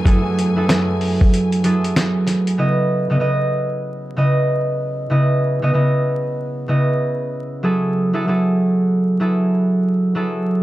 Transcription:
Already playing: string section F#2 E3 A3 G#5
0.04 harp F#3 E4 G#4 A4, kick, closed hi-hat
0.39 closed hi-hat
0.56 harp F#3 E4 G#4 A4
0.68 harp F#3 E4 G#4 A4, snare, closed hi-hat
1.01 open hi-hat
1.21 kick
1.34 closed hi-hat
1.52 closed hi-hat
1.64 harp F#3 E4 G#4 A4, closed hi-hat
1.84 closed hi-hat
1.96 snare, closed hi-hat
2.27 snare, closed hi-hat
2.47 closed hi-hat
2.58 harp C#3 B3 E4 D#5
3.10 harp C#3 B3 E4 D#5
3.19 harp C#3 B3 E4 D#5
4.16 harp C#3 B3 E4 D#5
5.10 harp C#3 B3 E4 D#5
5.62 harp C#3 B3 E4 D#5
5.74 harp C#3 B3 E4 D#5
6.68 harp C#3 B3 E4 D#5
7.63 harp F#3 E4 G#4 A4
8.13 harp F#3 E4 G#4 A4
8.28 harp F#3 E4 G#4 A4
9.20 harp F#3 E4 G#4 A4
10.15 harp F#3 E4 G#4 A4

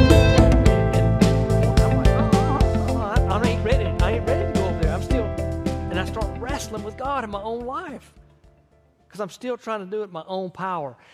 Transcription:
Already playing: grand piano A2 E4 A4 B4 C5 E5, analog synth pad C3 A3 C4, lead electric guitar C5
0.10 fingered electric bass G1, grand piano E4 A4 B4 C5 E5, muted clean electric guitar stroke, mid tom, tambourine
0.38 fingered electric bass G#1, clean electric guitar A3, grand piano E4 A4 B4 C5 E5, floor tom, tambourine
0.52 clean electric guitar B3, floor tom
0.65 fingered electric bass A1, grand piano A2 G4 A4 C5 E5, analog synth pad C3 A3 G4, clean electric guitar A3, kick, closed hi-hat
0.79 muted clean electric guitar stroke
0.93 fingered electric bass A1, clean electric guitar C4, grand piano G4 A4 C5 E5, closed hi-hat
1.21 fingered electric bass A1, clean electric guitar C4, grand piano G4 A4 C5 E5, snare, closed hi-hat
1.35 muted clean electric guitar stroke
1.49 fingered electric bass A1, grand piano G4 A4 C5 E5, closed hi-hat
1.63 clean electric guitar D4, closed hi-hat
1.77 fingered electric bass A1, grand piano G4 A4 C5 E5, kick, closed hi-hat
1.91 clean electric guitar C4
2.05 fingered electric bass A1, grand piano G4 A4 C5 D5, muted clean electric guitar stroke, kick, closed hi-hat
2.19 clean electric guitar A3
2.32 fingered electric bass A1, clean electric guitar G3, grand piano G4 A4 C5 G5, snare, closed hi-hat
2.60 fingered electric bass F1, analog synth pad F3 F4, grand piano F4 A4 C5 E5, muted clean electric guitar stroke, kick, open hi-hat
2.75 clean electric guitar A3
2.88 clean electric guitar C4, closed hi-hat
3.02 muted clean electric guitar stroke
3.16 fingered electric bass F1, clean electric guitar D4, grand piano F4 A4 C5 G5, kick, closed hi-hat
3.30 closed hi-hat
3.44 fingered electric bass F1, clean electric guitar E4, grand piano F4 A4 C5 E5, snare, closed hi-hat
3.58 muted clean electric guitar stroke
3.72 fingered electric bass F1, grand piano F4 A4 C5 E5, kick, closed hi-hat
3.86 clean electric guitar E4
3.99 fingered electric bass F1, grand piano F4 A4 C5 E5, kick, closed hi-hat
4.13 clean electric guitar D4
4.27 fingered electric bass F1, grand piano F4 A4 C5 E5, muted clean electric guitar stroke, closed hi-hat
4.41 clean electric guitar C4
4.55 fingered electric bass F1, grand piano F4 A4 C5 E5, muted clean electric guitar stroke, snare, closed hi-hat
4.69 clean electric guitar A3
4.82 fingered electric bass F1, clean electric guitar G3, grand piano F4 A4 C5 E5, kick, open hi-hat
5.10 fingered electric bass E1, analog synth pad C3 G3 E4, grand piano E3 E4 G4 C5 E5, clean electric guitar C4, kick, closed hi-hat
5.25 muted clean electric guitar stroke
5.37 fingered electric bass E1, clean electric guitar D4, grand piano E4 G4 C5 E5, closed hi-hat
5.52 closed hi-hat
5.65 fingered electric bass E1, clean electric guitar C4, grand piano E4 G4 C5 G5, snare, closed hi-hat
5.81 muted clean electric guitar stroke
5.93 fingered electric bass E1, grand piano E4 G4 C5 E5, closed hi-hat
6.07 clean electric guitar D4, closed hi-hat
6.21 fingered electric bass E1, grand piano E4 G4 C5 G5, kick, closed hi-hat
6.36 clean electric guitar C4
6.49 fingered electric bass E1, grand piano E4 G4 C5 E5, muted clean electric guitar stroke, kick, closed hi-hat
6.64 clean electric guitar A3
6.77 fingered electric bass E1, clean electric guitar G3, grand piano E4 G4 C5 E5, snare, closed hi-hat
7.05 fingered electric bass E1, grand piano E4 G4 C5 E5, muted clean electric guitar stroke, kick, closed hi-hat
7.19 clean electric guitar A3
7.32 fingered electric bass D2, analog synth pad D3 F3, grand piano D3 F4 A4 D5 E5, clean electric guitar D4, kick, closed hi-hat
7.47 muted clean electric guitar stroke
7.60 fingered electric bass D2, clean electric guitar D4, grand piano F4 A4 D5 F5, kick, closed hi-hat
7.88 fingered electric bass D2, clean electric guitar E4, grand piano F4 A4 D5 E5, snare, closed hi-hat
8.02 muted clean electric guitar stroke
8.16 fingered electric bass D2, grand piano F4 A4 D5 F5, kick, closed hi-hat
8.30 clean electric guitar E4, closed hi-hat
8.43 fingered electric bass D2, grand piano F4 A4 D5 E5, kick, closed hi-hat
8.58 clean electric guitar D4
8.71 fingered electric bass D2, grand piano F4 A4 D5 E5, muted clean electric guitar stroke, closed hi-hat
8.85 clean electric guitar C4
8.99 fingered electric bass D2, grand piano F4 A4 D5 F5, muted clean electric guitar stroke, snare
9.13 clean electric guitar A3, snare
9.27 fingered electric bass D2, clean electric guitar G3, grand piano F4 A4 D5 E5, snare
9.41 snare

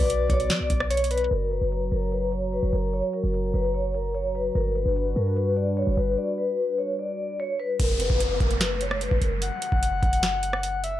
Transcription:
Already playing: analog synth pad B3 F#4 B4 D5, vibraphone B4, soft synth lead D5
0.00 808-style bass B1
0.10 closed hi-hat
0.30 808-style bass B1, vibraphone C#5, kick, closed hi-hat
0.40 closed hi-hat
0.50 808-style bass F#3, vibraphone D5, snare, closed hi-hat
0.60 808-style bass B1
0.70 808-style bass B1, kick, closed hi-hat
0.80 cross-stick
0.90 soft synth lead C#5, vibraphone C#5, closed hi-hat
0.97 closed hi-hat
1.04 closed hi-hat
1.11 soft synth lead B4, vibraphone B4, closed hi-hat
1.18 closed hi-hat
1.24 closed hi-hat
1.31 808-style bass F#1, analog synth pad F#3 F#4 C#5 A#5, vibraphone A#4, closed hi-hat
1.51 vibraphone B4, closed hi-hat
1.61 808-style bass F#1
1.72 closed hi-hat
1.92 808-style bass F#1, vibraphone A#4, closed hi-hat
2.02 closed hi-hat
2.12 vibraphone B4, closed hi-hat
2.32 vibraphone C#5, closed hi-hat
2.53 vibraphone B4, closed hi-hat
2.63 808-style bass F#1
2.73 808-style bass F#1, vibraphone A#4, closed hi-hat
2.93 vibraphone C#5, closed hi-hat
3.13 vibraphone A#4, closed hi-hat
3.24 808-style bass F#1
3.34 closed hi-hat
3.54 808-style bass F#1, vibraphone B4, closed hi-hat
3.64 closed hi-hat
3.74 vibraphone C#5, closed hi-hat
3.94 vibraphone A#4, closed hi-hat
4.14 vibraphone C#5, closed hi-hat
4.35 vibraphone B4, closed hi-hat
4.55 808-style bass G1, analog synth pad G3 D4 F#4 B4, vibraphone A#4, closed hi-hat
4.75 vibraphone B4, closed hi-hat
4.86 808-style bass G1
4.96 closed hi-hat
5.16 808-style bass G2, vibraphone A#4, closed hi-hat
5.26 closed hi-hat
5.36 vibraphone B4, closed hi-hat
5.56 vibraphone D5, closed hi-hat
5.77 vibraphone C#5, closed hi-hat
5.87 808-style bass G1
5.97 808-style bass G1, vibraphone B4, closed hi-hat
6.18 vibraphone D5
6.38 vibraphone B4
6.78 vibraphone C#5
6.99 vibraphone D5
7.40 vibraphone C#5
7.60 vibraphone B4
7.80 808-style bass F#1, vibraphone A#4, kick, closed hi-hat, crash, downlifter
8.00 vibraphone B4, closed hi-hat
8.10 808-style bass F#1, kick
8.20 closed hi-hat
8.40 808-style bass F#1, vibraphone A#4, kick, closed hi-hat
8.51 closed hi-hat
8.61 vibraphone B4, snare, closed hi-hat
8.81 vibraphone C#5, closed hi-hat
8.91 cross-stick
9.01 vibraphone B4, closed hi-hat
9.11 808-style bass F#1, kick
9.21 808-style bass F#1, vibraphone A#4, closed hi-hat
9.42 soft synth lead F#5, closed hi-hat
9.62 closed hi-hat
9.72 808-style bass F#1, kick
9.83 closed hi-hat
10.03 808-style bass F#1, kick, closed hi-hat
10.13 closed hi-hat
10.23 snare, closed hi-hat
10.43 closed hi-hat
10.53 cross-stick
10.63 closed hi-hat
10.84 soft synth lead E5, closed hi-hat

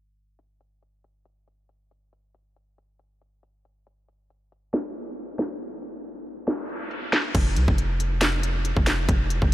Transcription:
0.39 closed hi-hat
0.61 closed hi-hat
0.83 closed hi-hat
1.04 closed hi-hat
1.26 closed hi-hat
1.48 closed hi-hat
1.69 closed hi-hat
1.91 closed hi-hat
2.13 closed hi-hat
2.35 closed hi-hat
2.56 closed hi-hat
2.78 closed hi-hat
2.99 closed hi-hat
3.22 closed hi-hat
3.43 closed hi-hat
3.65 closed hi-hat
3.87 closed hi-hat
4.09 closed hi-hat
4.30 closed hi-hat
4.52 closed hi-hat
4.73 finger snap, snare, closed hi-hat
4.96 closed hi-hat
5.17 closed hi-hat
5.39 finger snap, snare
5.61 closed hi-hat
5.82 closed hi-hat
6.04 closed hi-hat
6.26 closed hi-hat
6.47 finger snap, snare, closed hi-hat
6.69 closed hi-hat
6.91 closed hi-hat
7.13 finger snap, snare, closed hi-hat
7.35 808-style bass F1, kick, closed hi-hat, crash
7.56 808-style bass C2, closed hi-hat
7.68 808-style bass F1, kick
7.78 closed hi-hat
8.00 closed hi-hat
8.21 finger snap, snare, closed hi-hat
8.43 closed hi-hat
8.65 closed hi-hat
8.77 808-style bass F1, kick
8.86 finger snap, snare, closed hi-hat
9.09 808-style bass F1, kick, closed hi-hat
9.30 closed hi-hat
9.42 808-style bass F1, kick

